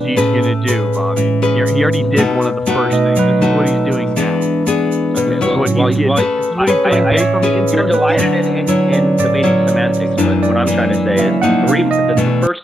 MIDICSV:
0, 0, Header, 1, 4, 480
1, 0, Start_track
1, 0, Key_signature, 3, "major"
1, 0, Tempo, 499584
1, 162, Time_signature, 4, 2, 24, 8
1, 11982, End_track
2, 0, Start_track
2, 0, Title_t, "Nylon-string guitar"
2, 0, Program_c, 0, 24
2, 0, Note_on_c, 0, 47, 73
2, 0, Note_on_c, 0, 59, 63
2, 0, Note_on_c, 0, 62, 60
2, 0, Note_on_c, 0, 68, 66
2, 124, Note_off_c, 0, 59, 0
2, 126, Note_off_c, 0, 62, 0
2, 126, Note_off_c, 0, 68, 0
2, 139, Note_off_c, 0, 47, 0
2, 157, Note_on_c, 0, 57, 69
2, 161, Note_on_c, 0, 61, 53
2, 165, Note_on_c, 0, 71, 60
2, 167, Note_on_c, 0, 68, 52
2, 470, Note_off_c, 0, 61, 0
2, 471, Note_off_c, 0, 68, 0
2, 473, Note_off_c, 0, 71, 0
2, 648, Note_on_c, 0, 61, 48
2, 653, Note_on_c, 0, 68, 54
2, 655, Note_on_c, 0, 71, 58
2, 1096, Note_off_c, 0, 57, 0
2, 1117, Note_on_c, 0, 52, 61
2, 1327, Note_off_c, 0, 61, 0
2, 1330, Note_off_c, 0, 68, 0
2, 1330, Note_off_c, 0, 71, 0
2, 1364, Note_on_c, 0, 61, 65
2, 1368, Note_on_c, 0, 68, 66
2, 1370, Note_on_c, 0, 71, 68
2, 2045, Note_off_c, 0, 61, 0
2, 2047, Note_off_c, 0, 68, 0
2, 2047, Note_off_c, 0, 71, 0
2, 2056, Note_off_c, 0, 52, 0
2, 2081, Note_on_c, 0, 47, 65
2, 2085, Note_on_c, 0, 57, 55
2, 2090, Note_on_c, 0, 63, 56
2, 2091, Note_on_c, 0, 66, 57
2, 2392, Note_off_c, 0, 57, 0
2, 2393, Note_off_c, 0, 63, 0
2, 2396, Note_off_c, 0, 66, 0
2, 2561, Note_on_c, 0, 57, 61
2, 2567, Note_on_c, 0, 63, 52
2, 2571, Note_on_c, 0, 66, 65
2, 3019, Note_off_c, 0, 47, 0
2, 3040, Note_off_c, 0, 57, 0
2, 3040, Note_on_c, 0, 54, 69
2, 3041, Note_off_c, 0, 63, 0
2, 3044, Note_off_c, 0, 66, 0
2, 3281, Note_on_c, 0, 57, 61
2, 3286, Note_on_c, 0, 63, 67
2, 3293, Note_on_c, 0, 66, 65
2, 3964, Note_off_c, 0, 57, 0
2, 3966, Note_off_c, 0, 63, 0
2, 3969, Note_off_c, 0, 66, 0
2, 3977, Note_off_c, 0, 54, 0
2, 3999, Note_on_c, 0, 52, 66
2, 4001, Note_on_c, 0, 59, 47
2, 4005, Note_on_c, 0, 62, 61
2, 4009, Note_on_c, 0, 68, 52
2, 4443, Note_off_c, 0, 59, 0
2, 4443, Note_off_c, 0, 62, 0
2, 4447, Note_off_c, 0, 68, 0
2, 4481, Note_on_c, 0, 59, 51
2, 4485, Note_on_c, 0, 62, 53
2, 4494, Note_on_c, 0, 68, 59
2, 4938, Note_off_c, 0, 52, 0
2, 4963, Note_on_c, 0, 47, 74
2, 5164, Note_off_c, 0, 59, 0
2, 5167, Note_off_c, 0, 62, 0
2, 5168, Note_off_c, 0, 68, 0
2, 5196, Note_on_c, 0, 64, 64
2, 5201, Note_on_c, 0, 66, 59
2, 5206, Note_on_c, 0, 73, 70
2, 5419, Note_off_c, 0, 47, 0
2, 5881, Note_off_c, 0, 64, 0
2, 5884, Note_off_c, 0, 66, 0
2, 5885, Note_off_c, 0, 73, 0
2, 5928, Note_on_c, 0, 57, 63
2, 5930, Note_on_c, 0, 61, 47
2, 5936, Note_on_c, 0, 68, 45
2, 5937, Note_on_c, 0, 71, 59
2, 6236, Note_off_c, 0, 61, 0
2, 6237, Note_off_c, 0, 68, 0
2, 6239, Note_off_c, 0, 71, 0
2, 6405, Note_on_c, 0, 61, 48
2, 6412, Note_on_c, 0, 68, 49
2, 6412, Note_on_c, 0, 71, 54
2, 6861, Note_off_c, 0, 57, 0
2, 6882, Note_off_c, 0, 61, 0
2, 6884, Note_off_c, 0, 68, 0
2, 6885, Note_off_c, 0, 71, 0
2, 6887, Note_on_c, 0, 52, 70
2, 7133, Note_on_c, 0, 61, 56
2, 7138, Note_on_c, 0, 68, 65
2, 7142, Note_on_c, 0, 71, 68
2, 7810, Note_off_c, 0, 61, 0
2, 7812, Note_off_c, 0, 68, 0
2, 7814, Note_off_c, 0, 71, 0
2, 7821, Note_off_c, 0, 52, 0
2, 7860, Note_on_c, 0, 50, 65
2, 7869, Note_on_c, 0, 54, 47
2, 7872, Note_on_c, 0, 61, 51
2, 7872, Note_on_c, 0, 64, 54
2, 8296, Note_off_c, 0, 54, 0
2, 8297, Note_off_c, 0, 61, 0
2, 8299, Note_off_c, 0, 64, 0
2, 8335, Note_on_c, 0, 54, 55
2, 8341, Note_on_c, 0, 61, 47
2, 8343, Note_on_c, 0, 64, 55
2, 8789, Note_off_c, 0, 50, 0
2, 8807, Note_off_c, 0, 54, 0
2, 8808, Note_off_c, 0, 61, 0
2, 8810, Note_off_c, 0, 64, 0
2, 8824, Note_on_c, 0, 45, 69
2, 9057, Note_on_c, 0, 54, 56
2, 9062, Note_on_c, 0, 61, 57
2, 9065, Note_on_c, 0, 64, 74
2, 9732, Note_off_c, 0, 54, 0
2, 9735, Note_off_c, 0, 61, 0
2, 9735, Note_off_c, 0, 64, 0
2, 9750, Note_off_c, 0, 45, 0
2, 9777, Note_on_c, 0, 42, 69
2, 9780, Note_on_c, 0, 52, 53
2, 9782, Note_on_c, 0, 58, 57
2, 9786, Note_on_c, 0, 62, 65
2, 10081, Note_off_c, 0, 52, 0
2, 10083, Note_off_c, 0, 58, 0
2, 10083, Note_off_c, 0, 62, 0
2, 10251, Note_on_c, 0, 52, 59
2, 10256, Note_on_c, 0, 58, 57
2, 10260, Note_on_c, 0, 62, 50
2, 10707, Note_off_c, 0, 42, 0
2, 10735, Note_on_c, 0, 49, 64
2, 10930, Note_off_c, 0, 52, 0
2, 10931, Note_off_c, 0, 58, 0
2, 10934, Note_off_c, 0, 62, 0
2, 10979, Note_on_c, 0, 53, 64
2, 10982, Note_on_c, 0, 58, 60
2, 10988, Note_on_c, 0, 63, 73
2, 11186, Note_off_c, 0, 49, 0
2, 11673, Note_off_c, 0, 53, 0
2, 11675, Note_off_c, 0, 58, 0
2, 11677, Note_off_c, 0, 63, 0
2, 11691, Note_on_c, 0, 47, 64
2, 11692, Note_on_c, 0, 52, 50
2, 11696, Note_on_c, 0, 57, 58
2, 11700, Note_on_c, 0, 62, 59
2, 11982, Note_off_c, 0, 47, 0
2, 11982, Note_off_c, 0, 52, 0
2, 11982, Note_off_c, 0, 57, 0
2, 11982, Note_off_c, 0, 62, 0
2, 11982, End_track
3, 0, Start_track
3, 0, Title_t, "Tine electric piano"
3, 0, Program_c, 1, 4
3, 0, Control_c, 1, 64, 127
3, 0, Note_on_c, 1, 52, 40
3, 0, Note_on_c, 1, 56, 35
3, 0, Note_on_c, 1, 62, 44
3, 0, Note_on_c, 1, 71, 62
3, 0, Note_on_c, 1, 74, 66
3, 167, Note_on_c, 1, 45, 42
3, 176, Control_c, 1, 64, 0
3, 177, Note_off_c, 1, 56, 0
3, 180, Note_on_c, 1, 61, 42
3, 181, Note_off_c, 1, 62, 0
3, 182, Note_off_c, 1, 71, 0
3, 182, Note_off_c, 1, 74, 0
3, 184, Note_off_c, 1, 52, 0
3, 362, Control_c, 1, 64, 127
3, 484, Note_off_c, 1, 45, 0
3, 491, Note_off_c, 1, 61, 0
3, 1122, Note_on_c, 1, 45, 37
3, 1128, Note_on_c, 1, 56, 36
3, 1133, Note_on_c, 1, 61, 39
3, 1338, Note_off_c, 1, 45, 0
3, 1341, Note_off_c, 1, 56, 0
3, 1344, Note_off_c, 1, 61, 0
3, 2093, Control_c, 1, 64, 0
3, 2284, Control_c, 1, 64, 127
3, 2597, Note_on_c, 1, 71, 58
3, 2798, Note_on_c, 1, 47, 41
3, 2807, Note_on_c, 1, 57, 40
3, 2810, Note_on_c, 1, 63, 39
3, 2813, Note_off_c, 1, 71, 0
3, 2814, Note_on_c, 1, 75, 62
3, 3041, Note_off_c, 1, 75, 0
3, 3067, Note_on_c, 1, 71, 58
3, 3288, Note_off_c, 1, 71, 0
3, 3484, Note_off_c, 1, 47, 0
3, 3489, Note_off_c, 1, 57, 0
3, 3490, Note_off_c, 1, 63, 0
3, 4001, Note_on_c, 1, 52, 42
3, 4006, Note_on_c, 1, 56, 40
3, 4012, Note_on_c, 1, 62, 41
3, 4014, Control_c, 1, 64, 0
3, 4185, Control_c, 1, 64, 127
3, 4321, Note_off_c, 1, 52, 0
3, 4323, Note_off_c, 1, 56, 0
3, 4327, Note_off_c, 1, 62, 0
3, 5441, Note_on_c, 1, 45, 40
3, 5443, Note_on_c, 1, 54, 39
3, 5450, Note_on_c, 1, 61, 47
3, 5456, Control_c, 1, 64, 0
3, 5616, Control_c, 1, 64, 127
3, 5898, Note_off_c, 1, 45, 0
3, 5899, Note_off_c, 1, 54, 0
3, 5902, Note_off_c, 1, 61, 0
3, 5934, Control_c, 1, 64, 0
3, 6097, Control_c, 1, 64, 127
3, 6435, Note_on_c, 1, 73, 61
3, 6641, Note_on_c, 1, 45, 37
3, 6652, Note_off_c, 1, 73, 0
3, 6654, Note_on_c, 1, 61, 37
3, 6656, Note_on_c, 1, 76, 66
3, 6883, Note_off_c, 1, 76, 0
3, 6923, Note_on_c, 1, 73, 61
3, 6961, Note_off_c, 1, 45, 0
3, 6968, Note_off_c, 1, 61, 0
3, 7055, Note_off_c, 1, 73, 0
3, 7627, Note_on_c, 1, 71, 62
3, 7847, Note_on_c, 1, 50, 40
3, 7853, Note_on_c, 1, 54, 37
3, 7855, Note_on_c, 1, 61, 43
3, 7856, Control_c, 1, 64, 0
3, 8027, Control_c, 1, 64, 127
3, 8164, Note_off_c, 1, 50, 0
3, 8168, Note_off_c, 1, 54, 0
3, 8169, Note_off_c, 1, 61, 0
3, 8297, Note_off_c, 1, 71, 0
3, 8354, Note_on_c, 1, 73, 56
3, 8568, Note_on_c, 1, 50, 32
3, 8568, Note_on_c, 1, 54, 29
3, 8572, Note_off_c, 1, 73, 0
3, 8575, Note_on_c, 1, 61, 36
3, 8575, Note_on_c, 1, 74, 60
3, 8782, Note_off_c, 1, 50, 0
3, 8782, Note_off_c, 1, 54, 0
3, 8786, Note_off_c, 1, 61, 0
3, 8802, Note_off_c, 1, 74, 0
3, 8838, Note_on_c, 1, 74, 57
3, 9054, Note_off_c, 1, 74, 0
3, 9066, Note_on_c, 1, 73, 62
3, 9288, Note_off_c, 1, 73, 0
3, 9770, Note_on_c, 1, 54, 44
3, 9774, Note_on_c, 1, 58, 35
3, 9775, Control_c, 1, 64, 0
3, 9783, Note_on_c, 1, 64, 49
3, 9936, Control_c, 1, 64, 127
3, 10017, Note_on_c, 1, 74, 68
3, 10451, Note_off_c, 1, 54, 0
3, 10453, Note_off_c, 1, 58, 0
3, 10458, Note_off_c, 1, 64, 0
3, 10693, Note_off_c, 1, 74, 0
3, 10723, Note_on_c, 1, 54, 36
3, 10728, Note_on_c, 1, 58, 33
3, 10732, Note_on_c, 1, 64, 39
3, 10755, Note_on_c, 1, 76, 64
3, 10940, Note_off_c, 1, 54, 0
3, 10943, Note_off_c, 1, 58, 0
3, 10945, Note_off_c, 1, 64, 0
3, 10968, Note_on_c, 1, 78, 73
3, 10973, Note_off_c, 1, 76, 0
3, 11200, Note_off_c, 1, 78, 0
3, 11205, Note_on_c, 1, 48, 40
3, 11211, Note_on_c, 1, 58, 35
3, 11212, Note_on_c, 1, 63, 47
3, 11216, Control_c, 1, 64, 0
3, 11232, Note_on_c, 1, 77, 54
3, 11383, Control_c, 1, 64, 127
3, 11441, Note_on_c, 1, 75, 76
3, 11452, Note_off_c, 1, 77, 0
3, 11525, Note_off_c, 1, 48, 0
3, 11528, Note_off_c, 1, 58, 0
3, 11528, Note_off_c, 1, 63, 0
3, 11586, Note_off_c, 1, 75, 0
3, 11676, Note_on_c, 1, 47, 43
3, 11685, Note_on_c, 1, 57, 38
3, 11688, Note_on_c, 1, 62, 47
3, 11698, Control_c, 1, 64, 0
3, 11870, Control_c, 1, 64, 127
3, 11982, Note_off_c, 1, 47, 0
3, 11982, Note_off_c, 1, 57, 0
3, 11982, Note_off_c, 1, 62, 0
3, 11982, End_track
4, 0, Start_track
4, 0, Title_t, "Drums"
4, 167, Note_on_c, 9, 82, 56
4, 263, Note_off_c, 9, 82, 0
4, 407, Note_on_c, 9, 82, 24
4, 503, Note_off_c, 9, 82, 0
4, 649, Note_on_c, 9, 82, 56
4, 745, Note_off_c, 9, 82, 0
4, 895, Note_on_c, 9, 82, 24
4, 991, Note_off_c, 9, 82, 0
4, 1124, Note_on_c, 9, 82, 58
4, 1220, Note_off_c, 9, 82, 0
4, 1372, Note_on_c, 9, 82, 22
4, 1468, Note_off_c, 9, 82, 0
4, 1601, Note_on_c, 9, 82, 56
4, 1697, Note_off_c, 9, 82, 0
4, 1852, Note_on_c, 9, 82, 28
4, 1948, Note_off_c, 9, 82, 0
4, 2085, Note_on_c, 9, 82, 55
4, 2181, Note_off_c, 9, 82, 0
4, 2324, Note_on_c, 9, 82, 23
4, 2420, Note_off_c, 9, 82, 0
4, 2559, Note_on_c, 9, 82, 59
4, 2656, Note_off_c, 9, 82, 0
4, 2802, Note_on_c, 9, 82, 25
4, 2898, Note_off_c, 9, 82, 0
4, 3035, Note_on_c, 9, 82, 64
4, 3131, Note_off_c, 9, 82, 0
4, 3285, Note_on_c, 9, 82, 26
4, 3381, Note_off_c, 9, 82, 0
4, 3523, Note_on_c, 9, 82, 51
4, 3620, Note_off_c, 9, 82, 0
4, 3764, Note_on_c, 9, 82, 27
4, 3860, Note_off_c, 9, 82, 0
4, 4004, Note_on_c, 9, 82, 53
4, 4100, Note_off_c, 9, 82, 0
4, 4245, Note_on_c, 9, 82, 24
4, 4341, Note_off_c, 9, 82, 0
4, 4485, Note_on_c, 9, 82, 60
4, 4582, Note_off_c, 9, 82, 0
4, 4726, Note_on_c, 9, 82, 24
4, 4822, Note_off_c, 9, 82, 0
4, 4960, Note_on_c, 9, 82, 59
4, 5056, Note_off_c, 9, 82, 0
4, 5208, Note_on_c, 9, 82, 25
4, 5304, Note_off_c, 9, 82, 0
4, 5444, Note_on_c, 9, 82, 54
4, 5540, Note_off_c, 9, 82, 0
4, 5688, Note_on_c, 9, 82, 27
4, 5784, Note_off_c, 9, 82, 0
4, 5924, Note_on_c, 9, 82, 56
4, 6020, Note_off_c, 9, 82, 0
4, 6172, Note_on_c, 9, 82, 22
4, 6268, Note_off_c, 9, 82, 0
4, 6413, Note_on_c, 9, 82, 58
4, 6509, Note_off_c, 9, 82, 0
4, 6651, Note_on_c, 9, 82, 26
4, 6747, Note_off_c, 9, 82, 0
4, 6893, Note_on_c, 9, 82, 53
4, 6989, Note_off_c, 9, 82, 0
4, 7137, Note_on_c, 9, 82, 23
4, 7233, Note_off_c, 9, 82, 0
4, 7376, Note_on_c, 9, 82, 54
4, 7472, Note_off_c, 9, 82, 0
4, 7611, Note_on_c, 9, 82, 25
4, 7708, Note_off_c, 9, 82, 0
4, 7863, Note_on_c, 9, 82, 53
4, 7959, Note_off_c, 9, 82, 0
4, 8096, Note_on_c, 9, 82, 23
4, 8192, Note_off_c, 9, 82, 0
4, 8336, Note_on_c, 9, 82, 64
4, 8432, Note_off_c, 9, 82, 0
4, 8583, Note_on_c, 9, 82, 22
4, 8679, Note_off_c, 9, 82, 0
4, 8825, Note_on_c, 9, 82, 51
4, 8921, Note_off_c, 9, 82, 0
4, 9074, Note_on_c, 9, 82, 24
4, 9170, Note_off_c, 9, 82, 0
4, 9299, Note_on_c, 9, 82, 51
4, 9395, Note_off_c, 9, 82, 0
4, 9545, Note_on_c, 9, 82, 25
4, 9642, Note_off_c, 9, 82, 0
4, 9785, Note_on_c, 9, 82, 60
4, 9881, Note_off_c, 9, 82, 0
4, 10026, Note_on_c, 9, 82, 23
4, 10122, Note_off_c, 9, 82, 0
4, 10253, Note_on_c, 9, 82, 64
4, 10349, Note_off_c, 9, 82, 0
4, 10505, Note_on_c, 9, 82, 26
4, 10602, Note_off_c, 9, 82, 0
4, 10736, Note_on_c, 9, 82, 56
4, 10832, Note_off_c, 9, 82, 0
4, 10982, Note_on_c, 9, 82, 27
4, 11078, Note_off_c, 9, 82, 0
4, 11221, Note_on_c, 9, 82, 53
4, 11317, Note_off_c, 9, 82, 0
4, 11459, Note_on_c, 9, 82, 28
4, 11555, Note_off_c, 9, 82, 0
4, 11698, Note_on_c, 9, 82, 55
4, 11794, Note_off_c, 9, 82, 0
4, 11939, Note_on_c, 9, 82, 26
4, 11982, Note_off_c, 9, 82, 0
4, 11982, End_track
0, 0, End_of_file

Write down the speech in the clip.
he's gonna do, Bobby. He he already Mhm. did one of the first things. This is what he's doing now. Okay, this is well, what he well, gets. well, this is what he's doing I- based on the intel You're he delighted in, in, in debating semantics, but what I'm trying to say is, in three, the, the first